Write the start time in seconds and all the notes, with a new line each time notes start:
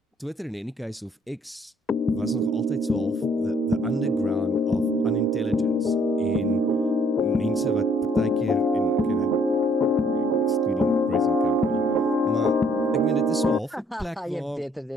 1.89 A#3 D4 D#4 G4 C5, shaker
2.08 high conga, shaker
2.39 A#3 D4 D#4 G4 C5, shaker
2.56 shaker
2.89 A#3 D4 D#4 G4 C5, high conga
3.07 shaker
3.21 A#3 D#4 G4 D5 D#5, shaker
3.71 A#3 D4 D#4 G4 C5, high conga, shaker
3.88 shaker
4.04 A#3 D4 D#4 G4 C5, shaker
4.38 shaker
4.53 A#3 D4 D#4 G4 C5, shaker
4.71 high conga, shaker
5.03 A#3 D4 D#4 G4 C5, shaker
5.20 shaker
5.37 shaker
5.52 A#3 D4 D#4 G4 C5, high conga
5.70 shaker
5.84 A#3 D#4 G4 D5 D#5, shaker
6.03 shaker
6.34 A#3 D4 D#4 G4 C5, high conga, shaker
6.53 shaker
6.67 A#3 D4 D#4 G4 C5, shaker
7.02 shaker
7.17 C4 D4 F4 G#4 C5, shaker
7.34 high conga, shaker
7.66 C4 D4 F4 G#4 C5, shaker
7.84 shaker
8.01 shaker
8.15 C4 D4 F4 G#4 C5, high conga
8.34 shaker
8.48 C4 D4 F4 G#4 F5, shaker
8.67 shaker
8.98 C4 D4 F4 G#4 C5, high conga, shaker
9.15 shaker
9.31 C4 D4 F4 G#4 C5, shaker
9.66 shaker
9.80 C4 D4 F4 G#4 C5, shaker
9.98 high conga, shaker
10.30 C4 D4 F4 G#4 C5, shaker
10.48 shaker
10.64 shaker
10.79 C4 D4 F4 G#4 C5, high conga
10.97 shaker
11.13 C4 D4 F4 G#4 F5, shaker
11.31 shaker
11.62 C4 D4 F4 G#4 C5, high conga, shaker
11.80 shaker
11.95 C4 D4 F4 G#4 C5, shaker
12.29 shaker
12.44 A#3 D4 D#4 G4 C5, shaker
12.62 high conga, shaker
12.93 A#3 D4 D#4 G4 C5, shaker
13.12 shaker
13.28 shaker
13.43 A#3 D4 D#4 G4 C5, high conga